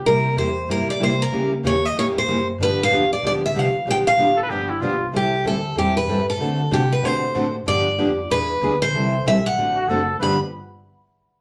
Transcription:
0.05 C2 C3 G3 A#3 E4 G4 A#4
0.36 E2 C3 G3 A#3 E4 G4 C5
0.69 G2 C3 G3 A#3 E4 G4 A#4
0.87 D5, muted upright bass stroke
1.00 C2 C3 G3 A#3 E4 G4 C5
1.22 A#4
1.32 C#2 C#3 E3 G3 A#3 C#4 E4 G4
1.63 D#2 C#3 E3 G3 A#3 C#4 E4 G4 C#5
1.85 D#5
1.95 E2 C#3 E3 G3 A#3 C#4 E4 G4
1.99 C#5
2.18 C5
2.26 F#2 C#3 E3 G3 A#3 C#4 E4 G4
2.58 G2 D3 F3 B3 D4 G4
2.63 B4
2.83 F5
2.91 E2 D3 F3 B3 D4 G4
3.13 D5
3.22 D2 D3 F3 B3 D4 G4
3.27 D5
3.46 E5
3.54 C2 D3 F3 B3 D4 G4
3.59 F5
3.72 muted upright bass stroke
3.86 B1 D3 F3 B3 D4 G4
3.91 G5
4.07 F5
4.17 A1 D3 F3 B3 D4 G4
4.37 A4
4.43 B4
4.49 G1 D3 F3 B3 D4 G4
4.69 E4
4.80 B1 D3 F3 B3 D4 F4 G4
5.12 C2 E3 G3 C4 E4 A4
5.16 G4
5.44 D2 E3 G3 C4 E4 A4
5.76 E2 E3 G3 C4 E4 G4 A4
5.97 B4
6.07 G2 E3 G3 C4 E4 A4
6.30 A4
6.39 D3 A3 C4 F#4 A4
6.71 C3 D3 A3 C4 F#4 G4 A4
6.92 B4
7.03 B2 D3 A3 C4 F#4 A4 C5
7.34 A2 D3 A3 C4 F#4 A4
7.66 G2 D3 F3 B3 D4 G4 D5
7.98 F2 D3 F3 B3 D4 G4
8.30 E2 E3 B3 D4 G#4 B4
8.61 D2 E3 B3 D4 G#4 B4
8.82 C5
8.93 C2 E3 G3 C4 E4 A4
9.25 B1 E3 G3 C4 E4 A4 E5
9.46 F#5
9.56 A1 D3 A3 C4 F#4 A4
9.75 F#4
9.88 F#1 D3 A3 C4 F#4 A4
10.20 G1 G2 D3 F3 B3 D4 G4 B4 B5

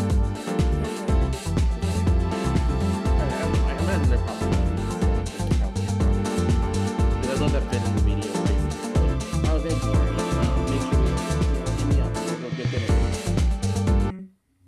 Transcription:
Already playing: G3 A#3 D4 F4 A4 D5 G5
0.00 G2
0.10 F3, kick, closed hi-hat, shaker
0.22 G3, shaker
0.35 A3, open hi-hat
0.47 F3 G3 A#3 D4 F4 A4, closed hi-hat, shaker
0.59 F3 G3 A#3 D4 F4 A4, kick, snare, closed hi-hat, shaker
0.72 D2 G3, shaker
0.84 A3, open hi-hat
0.96 A#3, closed hi-hat, shaker
1.08 F1 E3 G3 C4 E4 F4 G4 A4 E5 A5, kick, closed hi-hat, shaker
1.21 C2 F3, shaker
1.33 G3, open hi-hat
1.46 F1 E3, closed hi-hat, shaker
1.57 E3, kick, snare, closed hi-hat, shaker
1.70 F3, shaker
1.82 F2 G3, open hi-hat
1.95 F2 A3, closed hi-hat, shaker
2.06 E3 G3 C4 E4 F4 A4, kick, closed hi-hat, shaker
2.19 F3, shaker
2.31 G3 C4 E4 F4 A4, open hi-hat
2.44 C2 E3, closed hi-hat, shaker
2.55 E3, kick, snare, closed hi-hat, shaker
2.68 C2 F3 G3 C4 E4 F4 A4, shaker
2.80 F2 G3, open hi-hat
2.93 A3, closed hi-hat, shaker
3.05 F1 E3 G3 C4 E4 F4 A4, kick, closed hi-hat, shaker
3.18 C2 F3, shaker
3.30 G3, open hi-hat
3.42 F1 E3, closed hi-hat, shaker
3.54 E3, kick, snare, closed hi-hat, shaker
3.67 F3, shaker
3.78 F2 G3, open hi-hat
3.92 F2 A3, closed hi-hat, shaker
4.04 E3, kick, closed hi-hat, shaker
4.16 F3, shaker
4.28 A3, open hi-hat
4.41 F1 G3 C4 E4 F4 A4, closed hi-hat, shaker
4.52 F3 G3 A#3 D4 F4 A4, kick, snare, closed hi-hat, shaker
4.65 F2 E3, shaker
4.77 G1 G4 A4 G5, open hi-hat
4.90 F3, closed hi-hat, shaker
5.01 G1 F3 G3 A#3 D4 F4 A4, kick, closed hi-hat, shaker
5.14 F1 G3, shaker
5.26 A3, open hi-hat, shaker
5.38 G1 F3, closed hi-hat, shaker
5.51 F3, kick, snare, closed hi-hat, shaker
5.64 G3, shaker
5.75 G2 A#3, open hi-hat, shaker
5.88 G2 A#3, closed hi-hat, shaker
6.00 F3 G3 A#3 D4 F4 A4, kick, closed hi-hat, shaker
6.12 G3, shaker
6.25 G3 A3 A#3 D4 F4 A4, open hi-hat, shaker
6.37 F2 F3, closed hi-hat, shaker
6.49 F3, kick, snare, closed hi-hat, shaker
6.62 F1 G3 A#3 D4 F4 A4, shaker
6.74 G2 A#3, open hi-hat, shaker
6.87 A#3, closed hi-hat, shaker
6.98 G1 F3 G3 A#3 D4 F4 A4, kick, closed hi-hat, shaker
7.11 F1 G3, shaker
7.23 A3, open hi-hat, shaker
7.36 G1 F3, closed hi-hat, shaker
7.47 F3, kick, snare, closed hi-hat, shaker
7.60 G3, shaker
7.72 G2 A#3, open hi-hat, shaker
7.85 G2 A#3, closed hi-hat, shaker
7.97 F3, kick, closed hi-hat, shaker
8.09 G3, shaker
8.22 A3, open hi-hat, shaker
8.34 F3 G3 A#3 D4 F4 A4, closed hi-hat, shaker
8.45 F3 G3 A#3 D4 F4 A4, kick, snare, closed hi-hat, shaker
8.58 D2 G3, shaker
8.70 A#3, open hi-hat, shaker
8.83 A#3, closed hi-hat, shaker
8.95 D2 E3 F3 C4 D4 E4 A4 C5 E5 D6, kick, closed hi-hat, shaker
9.08 C2 F3, shaker
9.20 A3, open hi-hat, shaker
9.33 D2 E3, closed hi-hat, shaker
9.44 E3, kick, snare, closed hi-hat, shaker
9.58 F3, shaker
9.69 A1 C4, open hi-hat, shaker
9.82 A1 C4, closed hi-hat, shaker
9.93 E3 F3 C4 D4 E4 A4, kick, closed hi-hat, shaker
10.06 F3, shaker
10.18 F3 A3 C4 D4 E4 A4, open hi-hat, shaker
10.31 C2 E3, closed hi-hat, shaker
10.42 E3, kick, snare, closed hi-hat, shaker
10.55 C2 F3 C4 D4 E4 A4, shaker
10.67 A1 C4, open hi-hat, shaker
10.80 C4, closed hi-hat, shaker
10.91 D2 E3 F3 C4 D4 E4 A4, kick, closed hi-hat, shaker
11.05 C2 F3, snare, closed hi-hat, shaker
11.17 A3, open hi-hat, shaker
11.30 D2 E3, closed hi-hat, shaker
11.41 E3, kick, snare, closed hi-hat, shaker
11.54 F3, closed hi-hat, shaker
11.66 A1 C4, open hi-hat, shaker
11.78 A1 C4, closed hi-hat, shaker
11.91 E3, kick, closed hi-hat, reverse cymbal, shaker
12.04 F3, shaker
12.14 F3 A3 C4 D4 E4 A4, open hi-hat, shaker
12.27 E3, closed hi-hat, shaker
12.52 high tom
12.65 mid tom
12.77 mid tom
12.89 G1 F3 G3 A#3 D4 F4 A4 D5 G5, kick, closed hi-hat, crash, shaker
13.02 F1 G3, shaker
13.12 A3, open hi-hat, shaker
13.25 G1 F3, closed hi-hat, shaker
13.37 F3, kick, snare, closed hi-hat, shaker
13.51 G3, closed hi-hat, shaker
13.62 G2 A#3, open hi-hat, shaker
13.75 G2 A#3, closed hi-hat, shaker
13.87 F3 G3 A#3 D4 F4 A4, kick, closed hi-hat, shaker
14.00 G3, closed hi-hat, shaker

